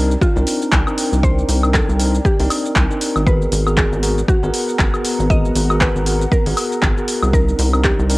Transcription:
Already playing: C2 C4 D4 D#4 A#4 D5 G5
0.11 shaker
0.22 F4, kick, shaker
0.36 C2 C4 D4 D#4 A#4, shaker
0.47 open hi-hat, shaker
0.62 shaker
0.72 C2, kick, clap, shaker
0.87 C4 D4 D#4 A#4, high woodblock, shaker
0.98 open hi-hat, shaker
1.12 C2, shaker
1.23 C4 D4 D#4 A#4 C5, kick, shaker
1.38 shaker
1.49 C2, open hi-hat, shaker
1.63 C4 D4 D#4 A#4, high woodblock, shaker
1.74 A4, kick, clap, shaker
1.89 C2, shaker
1.99 C4 D4 D#4 A#4, open hi-hat, shaker
2.15 shaker
2.25 G4, kick, shaker
2.39 C2 C4 D4 D#4 A#4, open hi-hat, shaker
2.50 open hi-hat, high woodblock, shaker
2.66 shaker
2.76 C2, kick, clap, shaker
2.90 C4 D4 D#4 A#4, shaker
3.01 open hi-hat, shaker
3.16 G#1, high woodblock, shaker
3.27 B3 F#4 G#4 A#4 B4 F#5 A#5, kick, shaker
3.42 shaker
3.52 G#1, open hi-hat, shaker
3.67 B3 F#4 G#4 A#4, high woodblock, shaker
3.77 G#4, kick, clap, shaker
3.92 G#1, shaker
4.03 B3 F#4 G#4 A#4, open hi-hat, shaker
4.18 shaker
4.28 F#4, kick, shaker
4.43 G#1 B3 F#4 G#4 A#4, shaker
4.54 open hi-hat, shaker
4.69 shaker
4.79 G#1, kick, clap, shaker
4.94 B3 F#4 G#4 A#4, high woodblock, shaker
5.05 open hi-hat, shaker
5.19 G#1, shaker
5.30 B3 F#4 G#4 A#4 D#5, kick, shaker
5.45 shaker
5.55 G#1, open hi-hat, shaker
5.70 B3 F#4 G#4 A#4, high woodblock, shaker
5.81 B4, kick, clap, shaker
5.96 G#1, shaker
6.06 B3 F#4 G#4 A#4, open hi-hat, shaker
6.21 shaker
6.32 A#4, kick, shaker
6.46 G#1 B3 F#4 G#4 A#4, open hi-hat, shaker
6.57 open hi-hat, high woodblock, shaker
6.72 shaker
6.83 G#1, kick, clap, shaker
6.97 B3 F#4 G#4 A#4, shaker
7.08 open hi-hat, shaker
7.23 C2, high woodblock, shaker
7.33 C4 D4 D#4 A#4 D5 G5 A#5, kick, shaker
7.49 shaker
7.59 C2, open hi-hat, shaker
7.73 C4 D4 D#4 A#4, high woodblock, shaker
7.84 G4, kick, clap, shaker
7.99 C2, shaker
8.10 C4 D4 D#4 A#4, open hi-hat, shaker

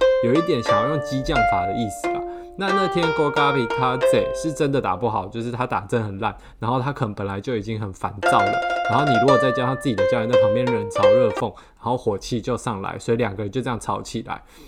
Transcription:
0.01 C5
0.35 D5
0.66 D3 D5
1.35 F5
2.04 F4
2.68 G3 G4
3.03 A#4
3.36 A#4
3.70 A#4
4.01 C3 C5
8.22 F3 F5
8.32 F5
8.39 F5
8.46 F5
8.53 F5
8.62 F5
8.70 F5
8.76 F5
8.85 F5
8.92 F5
8.98 F5
9.07 F5
9.14 F5
9.28 D5
9.98 C5
10.33 C5
10.67 A#4
10.95 D5
11.03 C5
11.30 A#4
11.36 G4

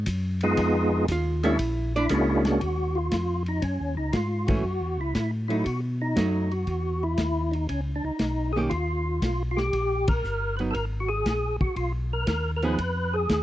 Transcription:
0.06 F#2, kick, hi-hat pedal, ride
0.41 G#3 B3 D#4 F4 G#4, ride
0.57 F2, kick, ride
1.08 D#2 F4 F5, kick, hi-hat pedal, ride
1.43 G#3 A#3 C#4 D4 E4 F#4 E5, ride
1.59 A#1, kick, ride
1.96 D4 E4 D5
2.09 C#2 G#3 A#3 C#4 D4 E4 F#4, kick, hi-hat pedal, ride
2.45 F#4, snare, ride
2.61 D#2, kick, ride
2.95 F4
3.11 F2, kick, snare, hi-hat pedal, ride
3.46 D#4, ride
3.62 F#2 C#4, kick, ride
3.80 D#2
3.96 C#2 D#4
4.13 G#2 F4, kick, snare, hi-hat pedal, ride
4.47 E3 A3 C#4 F#4, kick, ride
4.64 F#2
4.81 E2
4.97 C#2 E4
5.15 A2 E4, kick, snare, hi-hat pedal, ride
5.48 F#3 A3 D#4 E4, ride
5.64 B2 F#4, kick, ride
6.02 D#4
6.16 F#2 F#3 A3 D#4, kick, snare, hi-hat pedal, ride
6.51 F#4, ride
6.67 E2, kick, ride
7.03 E4
7.17 D#2, kick, snare, hi-hat pedal, ride
7.51 D#4, ride
7.69 C#2 C#4, kick, ride
7.96 D4
8.03 C#2 D#4
8.19 B1, kick, snare, hi-hat pedal, ride
8.53 D#3 A#3 G#4
8.57 C#4 G4
8.70 D#2 F4, kick, ride
9.22 B1, kick, snare, hi-hat pedal, ride
9.51 F4
9.57 G4, snare
9.73 A#1, kick, ride
10.07 A#4, kick, ride
10.24 G1, hi-hat pedal
10.57 F#3 B3 B4, ride
10.61 D#4
10.71 A4 A#4, ride
10.75 G#1, kick
11.00 F#4
11.09 G#4
11.26 A#1, kick, snare, hi-hat pedal, ride
11.61 A#1 F#4, kick
11.76 B1 F4, kick, ride
12.13 A#4
12.27 D#2 A#4, kick, snare, hi-hat pedal, ride
12.56 A#4
12.62 F3 B3 D#4 G#4 B4, ride
12.78 F2, kick, ride
13.13 G#4
13.29 D#2, kick, snare, hi-hat pedal, ride

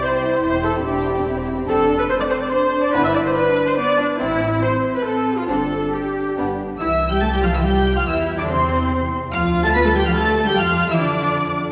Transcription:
0.02 C2 E4 C5
0.13 C4 G4
0.23 E4
0.34 C4 G4
0.44 E1 E4 C5
0.54 C4 G4
0.64 E4 A4
0.74 C4 G4
0.85 E1 D4 E4 G4
0.95 C4 G4
1.06 E4
1.16 C4 G4
1.26 E1 C4 E4
1.37 C4 G4
1.47 E4
1.57 C4 G4
1.68 F1 C4 D4 A4
1.99 B4
2.09 C4 C5
2.20 D5
2.30 C5
2.41 D5
2.51 D4 C5
2.83 D5
2.93 G1 B3 D4 E4 B4
3.04 E5
3.14 D5
3.25 C5
3.35 D4 B4
3.67 C5
3.78 B3 D5
3.99 D4
4.20 A1 C4 E4
4.62 C5
4.95 B4
5.05 C4 A4
5.38 F4
5.48 G1 C4 D4 A4
5.93 G4
6.37 G1 B3 D4
6.79 C2 E3 E4 E5 E6
7.11 G3 G4 G5 G6
7.22 A3 A4 A5 A6
7.32 G3 G4 G5 G6
7.43 F3 F4 F5 F6
7.53 E3 E4 E5 E6
7.64 G3 G4 G5 G6
7.96 F3 F4 F5 F6
8.07 E2 E3 E4 E5 E6
8.39 D3 D4 D5 D6
8.49 C3 C4 C5 C6
9.33 D2 F3 F4 F5 F6
9.64 A3 A4 A5 A6
9.75 B3 B4 B5 B6
9.85 A3 A4 A5 A6
9.95 G3 G4 G5 G6
10.06 F3 F4 F5 F6
10.16 A3 A4 A5 A6
10.48 G3 G4 G5 G6
10.58 F2 F3 F4 F5 F6
10.89 E3 E4 E5 E6
11.00 D3 D4 D5 D6

